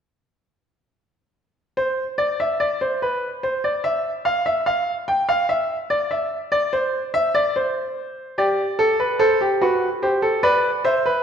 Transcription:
1.77 2.03 C5 medium
2.18 2.38 D5 medium
2.40 2.60 E5 medium
2.60 2.80 D5 medium
2.81 3.01 C5 medium
3.02 3.28 B4 medium
3.43 3.63 C5 medium
3.64 3.84 D5 medium
3.84 4.10 E5 medium
4.25 4.45 F5 medium
4.46 4.66 E5 medium
4.66 4.92 F5 medium
5.08 5.28 G5 medium
5.29 5.49 F5 medium
5.49 5.75 E5 medium
5.90 6.10 D5 medium
6.11 6.36 E5 medium
6.52 6.72 D5 medium
6.73 6.98 C5 medium
7.14 7.34 E5 medium
7.35 7.55 D5 medium
7.56 8.36 C5 medium
8.38 8.63 G4 medium
8.38 9.18 D5 medium
8.79 8.99 A4 medium
9.00 9.19 B4 medium
9.19 9.40 A4 medium
9.19 9.45 C5 medium
9.41 9.61 G4 medium
9.61 9.87 F#4 medium
9.61 9.87 B4 medium
10.02 10.22 G4 medium
10.02 10.28 C5 medium
10.22 10.42 A4 medium
10.43 10.69 B4 medium
10.43 10.68 D5 medium
10.84 11.04 C5 medium
10.84 11.22 E5 medium
11.06 11.22 B4 medium

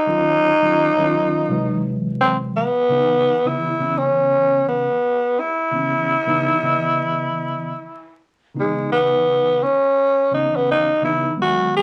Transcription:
0.00 1.91 D#4 loud
0.07 0.49 D#3 medium
0.07 0.49 F#3 medium
0.07 0.50 C#4 medium
0.07 0.50 F4 medium
0.62 0.89 D#3 medium
0.62 0.89 F#3 medium
0.62 0.90 C#4 medium
0.62 0.90 F4 medium
0.98 1.49 D#3 medium
0.98 1.48 F#3 medium
0.98 1.50 C#4 medium
0.98 1.05 E4 medium
1.06 1.53 F4 medium
1.49 2.63 C3 medium
1.49 2.65 E3 loud
1.49 2.64 F#3 medium
1.49 2.64 G#3 medium
2.21 2.37 C4 medium
2.57 3.49 B3 loud
2.89 3.31 C#3 medium
2.89 3.32 E3 medium
2.89 3.33 B3 medium
2.89 3.33 D#4 medium
3.45 3.72 C#3 medium
3.45 3.72 E3 medium
3.45 3.73 B3 medium
3.45 3.73 E4 medium
3.45 4.00 E4 medium
3.79 4.89 C#3 medium
3.79 4.89 E3 medium
3.79 4.89 B3 medium
3.79 4.90 C#4 medium
3.98 4.68 C#4 medium
4.68 5.41 B3 medium
5.40 8.21 E4 loud
5.71 6.14 C#3 medium
5.71 6.14 E3 medium
5.71 6.15 B3 medium
5.71 6.15 C#4 medium
6.27 6.54 C#3 medium
6.27 6.54 E3 medium
6.27 6.54 B3 medium
6.27 6.55 D#4 medium
6.62 7.71 C#3 medium
6.62 7.72 E3 medium
6.62 7.72 B3 medium
6.62 7.73 D#5 medium
8.54 9.63 C#3 medium
8.54 9.64 E3 medium
8.54 9.65 B3 medium
8.54 9.65 D#4 medium
8.60 8.91 G#3 medium
8.92 9.65 B3 medium
9.63 10.33 C#4 loud
10.31 10.88 C#3 medium
10.31 10.89 E3 medium
10.31 10.89 B3 medium
10.31 10.90 C#4 medium
10.31 10.57 D#4 medium
10.56 10.69 B3 medium
10.71 11.02 D#4 loud
11.02 11.31 C#3 medium
11.02 11.31 E3 medium
11.02 11.32 B3 medium
11.02 11.32 D#4 medium
11.02 11.37 E4 medium
11.36 11.82 D#3 medium
11.36 11.82 F#3 medium
11.36 11.82 G#3 medium
11.36 11.82 B3 medium
11.42 11.73 F#4 loud
11.76 11.82 G#4 loud

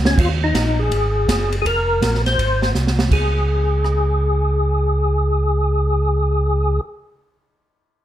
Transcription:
0.00 0.16 C#2 medium
0.05 0.19 C#4 medium
0.05 snare medium
0.18 0.53 D#2 medium
0.18 0.29 F4 medium
0.18 kick medium
0.18 crash medium
0.44 0.80 D#4 medium
0.54 0.90 A#1 medium
0.54 kick soft
0.54 snare medium
0.54 hi-hat pedal soft
0.54 ride medium
0.79 1.56 G#4 medium
0.91 1.27 G#1 medium
0.91 kick soft
0.91 ride medium
1.28 1.63 F#1 medium
1.28 kick soft
1.28 snare medium
1.28 hi-hat pedal medium
1.28 ride medium
1.52 ride soft
1.62 2.00 F1 medium
1.62 1.66 G#4 medium
1.62 kick soft
1.66 2.22 A#4 loud
1.66 ride medium
2.01 2.37 A#1 medium
2.01 kick soft
2.01 snare medium
2.01 hi-hat pedal soft
2.01 ride medium
2.15 snare soft
2.26 2.72 C5 medium
2.26 snare soft
2.26 ride soft
2.38 2.74 G#1 medium
2.38 kick soft
2.38 ride medium
2.62 snare medium
2.75 3.10 C2 medium
2.75 snare soft
2.75 hi-hat pedal medium
2.87 snare soft
2.99 snare medium
3.10 6.80 C#2 medium
3.10 6.81 G#4 medium
3.10 kick medium
3.10 crash medium
3.84 cross-stick soft

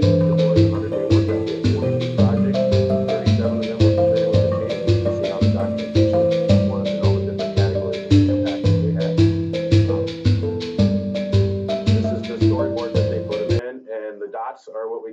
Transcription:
0.00 0.39 E3 medium
0.00 0.38 A4 medium
0.00 0.21 B4 medium
0.00 0.57 B4 medium
0.00 0.39 C5 medium
0.00 0.21 E5 medium
0.00 shekere medium
0.21 0.57 E3 medium
0.38 0.93 A4 medium
0.38 0.91 C5 medium
0.38 shekere medium
0.56 0.92 E4 medium
0.56 1.11 E4 medium
0.56 shekere medium
0.75 1.11 E3 medium
0.92 1.46 C5 medium
0.92 1.47 D5 medium
1.10 1.46 E4 medium
1.10 shekere medium
1.28 1.65 E4 medium
1.28 1.82 A4 medium
1.47 shekere soft
1.64 2.00 B3 medium
1.64 1.82 G4 medium
1.64 shekere medium
1.82 2.19 B2 medium
1.82 2.37 G4 medium
1.82 2.36 C5 medium
2.01 2.55 F4 medium
2.01 shekere medium
2.18 2.54 G3 medium
2.18 2.55 A4 medium
2.18 2.72 D5 medium
2.18 shekere medium
2.37 2.73 G3 medium
2.54 3.08 C5 medium
2.54 2.89 E5 medium
2.54 shekere medium
2.72 3.08 G4 medium
2.72 3.26 G4 medium
2.72 shekere medium
2.90 3.26 G3 medium
2.90 3.07 E5 medium
3.08 3.44 E5 medium
3.08 3.62 F5 medium
3.08 shekere medium
3.26 3.62 A3 medium
3.26 shekere medium
3.44 3.80 A3 medium
3.44 3.98 D5 medium
3.62 shekere medium
3.80 4.16 E4 medium
3.80 3.96 C5 medium
3.80 shekere medium
3.98 4.34 E3 medium
3.98 4.52 C5 medium
3.98 4.52 F5 medium
4.16 4.69 B4 medium
4.16 shekere medium
4.34 4.70 F3 medium
4.34 4.88 C5 medium
4.34 4.70 D5 medium
4.34 shekere medium
4.52 4.88 F3 medium
4.69 5.24 B4 medium
4.69 5.04 D5 medium
4.69 shekere medium
4.87 5.24 F4 medium
4.87 5.41 F4 medium
4.87 shekere medium
5.05 5.42 F3 medium
5.05 5.22 D5 medium
5.23 5.58 D5 medium
5.23 5.78 E5 medium
5.23 shekere medium
5.41 5.77 A3 medium
5.41 shekere medium
5.59 5.96 A3 medium
5.59 6.13 D5 medium
5.78 shekere medium
5.95 6.31 E4 medium
5.95 6.12 C5 medium
5.95 shekere medium
6.13 6.49 E3 medium
6.13 6.67 C5 medium
6.13 6.67 F5 medium
6.31 6.85 B4 medium
6.31 shekere medium
6.49 6.85 G3 medium
6.49 6.84 D5 medium
6.49 6.85 D5 medium
6.49 shekere medium
6.85 7.39 D5 medium
6.85 shekere medium
7.03 7.39 G4 medium
7.03 shekere medium
7.39 7.93 E5 medium
7.39 shekere medium
7.57 7.93 G4 medium
7.57 shekere medium
7.75 8.29 D5 medium
7.93 shekere medium
8.11 8.47 D4 medium
8.11 shekere medium
8.29 8.82 C5 medium
8.46 shekere medium
8.64 9.00 E3 medium
8.64 8.99 B4 medium
8.64 shekere medium
9.00 9.54 B4 medium
9.00 shekere medium
9.18 9.54 E4 medium
9.18 shekere medium
9.53 10.08 C5 medium
9.53 shekere medium
9.72 10.08 E4 medium
9.72 shekere medium
9.89 10.44 B4 medium
10.07 shekere medium
10.25 10.62 B3 medium
10.25 shekere medium
10.43 10.97 A4 medium
10.61 shekere medium
10.79 11.15 G3 medium
10.79 11.13 D5 medium
10.79 shekere medium
11.15 11.69 D5 medium
11.15 shekere medium
11.33 11.69 G4 medium
11.33 shekere medium
11.69 12.03 E5 medium
11.69 shekere medium
11.87 12.23 A3 medium
11.87 shekere medium
12.04 12.59 E5 medium
12.23 shekere medium
12.41 12.77 E4 medium
12.41 shekere medium
12.59 13.13 D5 medium
12.78 shekere medium
12.94 13.31 F3 medium
12.94 13.30 C5 medium
12.94 shekere medium
13.31 13.59 C5 medium
13.31 shekere soft
13.49 13.59 F4 medium
13.49 shekere medium

